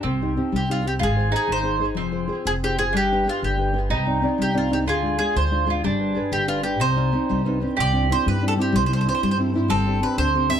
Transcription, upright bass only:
X:1
M:6/8
L:1/8
Q:3/8=125
K:Cm
V:1 name="Upright bass" clef=bass
C,,3 C,,3 | A,,,3 A,,,3 | F,,,3 F,,,3 | G,,,3 G,,,3 |
C,,3 C,,3 | D,,3 D,,3 | G,,,3 G,,,3 | C,,3 C,,3 |
[K:C] C,,3 G,,3 | C,,3 G,,3 | G,,,3 D,,3 |]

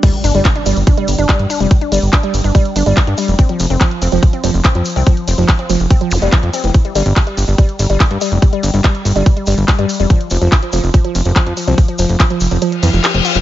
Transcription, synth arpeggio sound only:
X:1
M:4/4
L:1/16
Q:1/4=143
K:Fmix
V:1 name="Synth arpeggio sound" clef=bass
G, z D G, z D G, z D G, z D G, z D G, | z D G, z D G, z D G, z D G, z D G, z | C F, z C F, z C F, z C F, z C F, z C | F, z C F, z C F, z C F, z G, F, z C =E, |
z G, G, z G, G, z G, G, z G, G, z G, G, z | G, G, z G, G, z G, G, z G, G, z G, G, z G, | F, z F, F, z F, F, z F, F, z F, F, z F, F, | z F, F, z F, F, z F, F, z =E, F, G F, F F, |]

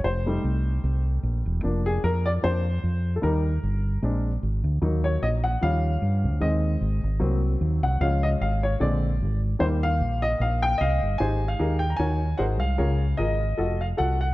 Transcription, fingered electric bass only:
X:1
M:4/4
L:1/8
Q:"Swing" 1/4=150
K:Ab
V:1 name="Fingered electric bass" clef=bass
F,,,2 C,,2 C,,2 B,,, _F,,, | F,,,2 F,,2 F,,2 F,,2 | E,,2 G,,,2 B,,,2 A,,, =D,, | E,,2 B,,,2 E,,2 G,, =D,, |
E,,2 A,,, A,,, C,,2 E,, C,, | D,,2 A,,,2 B,,,2 A,,,2 | E,,2 B,,,2 B,,,2 C,, G,,, | A,,,2 E,,2 E,,2 A,,, C,, |
D,,2 A,,,2 F,,,2 C,,2 |]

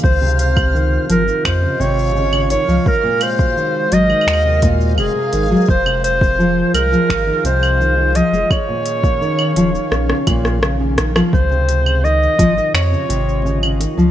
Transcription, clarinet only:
X:1
M:4/4
L:1/8
Q:1/4=85
K:Db
V:1 name="Clarinet"
c c2 B c d2 d | B c2 e2 z A2 | c c2 B2 c2 e | d6 z2 |
c2 e2 d3 z |]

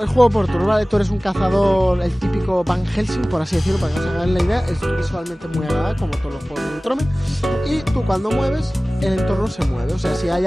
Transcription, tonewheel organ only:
X:1
M:4/4
L:1/16
Q:"Swing 16ths" 1/4=69
K:Edor
V:1 name="Tonewheel organ" clef=bass
z16 | z [E,,B,,] [G,B,E] [E,,B,,] z [E,,B,,] [G,B,E] [E,,B,,] z [E,,B,,] [G,B,E] [E,,B,,] z [E,,B,,] [G,B,E] [B,E] | z [F,,C,] [A,CF] [F,,C,] z [F,,C,] [A,CF] [F,,C,] z [F,,C,] [A,CF] [F,,C,] z [F,,C,] [A,CF] [CF] |]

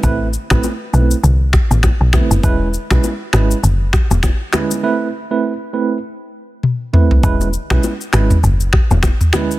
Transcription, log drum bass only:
X:1
M:4/4
L:1/16
Q:"Swing 16ths" 1/4=100
K:E
V:1 name="Log drum bass" clef=bass
A,,,3 A,,, z2 B,,,2 =C,,3 A,,,2 B,,,2 F,,, | E,,,3 B,,, z2 G,,,2 F,,,3 E,,,2 z3 | z16 | E,,,3 B,,, z2 G,,,2 F,,,3 E,,,2 z3 |]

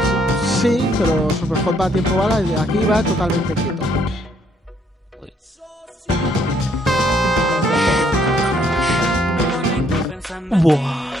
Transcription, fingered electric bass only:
X:1
M:4/4
L:1/16
Q:1/4=119
K:Gdor
V:1 name="Fingered electric bass" clef=bass
C,,3 G,,3 A,,2 C,,2 z C,,2 z C,,2 | G,,,3 D,,3 E,,2 G,,,2 z G,,,2 z G,,,2 | z16 | G,,,2 G,,, C,,2 z F,,,2 B,,,2 z3 G,, D,, z |
C,,2 C,, E,,2 z B,,,2 F,,2 z3 C, G,, z |]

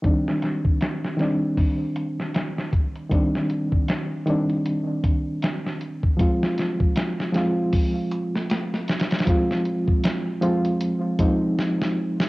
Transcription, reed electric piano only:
X:1
M:4/4
L:1/8
Q:"Swing 16ths" 1/4=78
K:Cm
V:1 name="Reed electric piano"
[E,G,CD]3 [E,G,CD]4- [E,G,CD] | [E,G,CD]3 [E,G,CD]4- [E,G,CD] | [F,A,CF]3 [F,A,CF]4- [F,A,CF] | [F,A,CF]3 [F,A,CF]2 [F,A,CE] z2 |]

